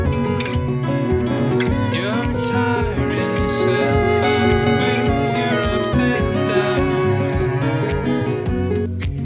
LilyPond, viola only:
\new Staff \with { instrumentName = "Viola" } { \time 7/4 \key ges \major \tempo 4 = 143 aes'4 fis'2 aes'8 bes'8 b'8 cis''8 b'8 bes'4. | aes'1.~ aes'4 | ges'1 bes'4 aes'8 ges'8 ges'4 | }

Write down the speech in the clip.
You're tiring yourself out with your ups and downs.